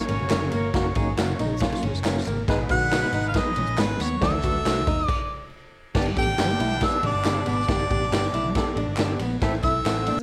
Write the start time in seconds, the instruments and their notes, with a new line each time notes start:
Already playing: horn section A#3 F#4 C#5, tine electric piano A#4
0.08 picked electric bass G#1, hollow-body jazz guitar C#4, ride, tambourine
0.21 picked electric bass F#1
0.30 picked electric bass F#1, tine electric piano F#3 A#3 C#4 A#4, hollow-body jazz guitar C#4, snare, clap, ride, tambourine
0.52 picked electric bass G1, hollow-body jazz guitar A#3, ride, tambourine
0.73 picked electric bass F#1, tine electric piano F#3 A#3 C#4 A#4, hollow-body jazz guitar F#4, kick, snare, ride, tambourine
0.95 picked electric bass G#1, tine electric piano F#3 A#3 C#4 D#4, hollow-body jazz guitar G#4, kick, ride, tambourine
1.17 picked electric bass F#1, tine electric piano F#3 A#3 C#4 A#4, hollow-body jazz guitar F#4, snare, clap, ride, tambourine
1.39 picked electric bass A#1, hollow-body jazz guitar D#4, ride, tambourine
1.60 tine electric piano F#3 A#3 C#4 F4, kick, snare, ride, tambourine
1.72 ride
1.83 picked electric bass G#1, hollow-body jazz guitar C#4, ride, tambourine
1.93 picked electric bass F#1
2.04 picked electric bass F#1, tine electric piano F#3 A#3 C#4 A#4, hollow-body jazz guitar C#4, snare, clap, ride, tambourine
2.17 snare
2.25 picked electric bass G#1, hollow-body jazz guitar A#3, ride, tambourine
2.48 picked electric bass G#1, horn section G#3 D#4 B4, tine electric piano G#3 B3 D#4 B4, hollow-body jazz guitar G#4, kick, snare, ride, tambourine
2.69 picked electric bass A#1, tine electric piano G#3 B3 D#4 B4, hollow-body jazz guitar F#4, harmonica F#5, kick, ride, tambourine
2.91 tine electric piano G#3 B3 D#4 B4, hollow-body jazz guitar F#4, snare, clap, ride, tambourine
3.13 picked electric bass G#1, hollow-body jazz guitar D#4, ride, tambourine
3.28 harmonica F5
3.34 tine electric piano G#3 B3 D#4 B4, harmonica D#5, kick, snare, ride, tambourine
3.56 picked electric bass B1, hollow-body jazz guitar C#4, ride, tambourine
3.67 picked electric bass A#1
3.78 picked electric bass G#1, tine electric piano G#3 B3 D#4 B4, hollow-body jazz guitar C#4, harmonica B4, snare, clap, ride, tambourine
3.99 picked electric bass D#2, hollow-body jazz guitar B3, harmonica C#5, ride, tambourine
4.21 picked electric bass D2, horn section F#3 D4 A4, tine electric piano A3 D4 F#4 C5, hollow-body jazz guitar D4, harmonica E5, kick, snare, ride
4.43 picked electric bass D2, tine electric piano A3 D4 F#4 B4, hollow-body jazz guitar F#4, kick, ride, tambourine
4.64 picked electric bass C2, tine electric piano A3 D4 F#4 C5, hollow-body jazz guitar F#4, snare, clap, ride, tambourine
4.87 picked electric bass E2, hollow-body jazz guitar D#4, kick, ride, tambourine
5.08 harmonica D5, kick, crash
5.95 picked electric bass G1, horn section B2 G3 D4, tine electric piano B3 D4 G4 D5, hollow-body jazz guitar G4, kick, snare, crash
6.06 ride
6.16 picked electric bass A1, tine electric piano B3 D4 G4 A4, hollow-body jazz guitar G4, harmonica G5, kick, ride, tambourine
6.38 picked electric bass G1, tine electric piano B3 D4 G4 D5, hollow-body jazz guitar G4, snare, clap, ride, tambourine
6.60 picked electric bass B1, hollow-body jazz guitar E4, ride, tambourine
6.81 tine electric piano B3 D4 G4 D5, harmonica E5, kick, snare, ride, tambourine
6.92 ride
7.03 picked electric bass A1, hollow-body jazz guitar D4, harmonica D5, ride
7.14 picked electric bass G1
7.24 picked electric bass G1, tine electric piano B3 D4 G4 D5, hollow-body jazz guitar D4, snare, clap, ride, tambourine
7.46 picked electric bass G#1, hollow-body jazz guitar B3, harmonica D5, ride, tambourine
7.68 picked electric bass G1, tine electric piano B3 D4 G4 D5, hollow-body jazz guitar G4, kick, snare, ride, tambourine
7.80 ride
7.90 picked electric bass A1, tine electric piano B3 D4 G4 D5, hollow-body jazz guitar G4, kick, ride, tambourine
8.11 picked electric bass G1, tine electric piano B3 D4 G4 D5, hollow-body jazz guitar G4, snare, clap, ride, tambourine
8.33 picked electric bass B1, hollow-body jazz guitar E4, ride, tambourine
8.55 tine electric piano B3 D4 G4 A4, kick, snare, ride, tambourine
8.76 picked electric bass A1, hollow-body jazz guitar D4, ride
8.87 picked electric bass G1
8.97 picked electric bass G1, tine electric piano B3 D4 G4 D5, hollow-body jazz guitar D4, snare, clap, ride, tambourine
9.19 picked electric bass A#1, hollow-body jazz guitar B3, ride, tambourine
9.40 picked electric bass A1, horn section E3 C4 A4, hollow-body jazz guitar A3, tine electric piano C4 E4 A4 E5, kick, snare, ride, tambourine
9.63 picked electric bass B1, tine electric piano C4 E4 A4 E5, hollow-body jazz guitar E4, harmonica E5, kick, ride, tambourine
9.85 picked electric bass A1, tine electric piano C4 E4 A4 F#5, hollow-body jazz guitar E4, snare, clap, ride, tambourine
10.06 hollow-body jazz guitar D4, ride, tambourine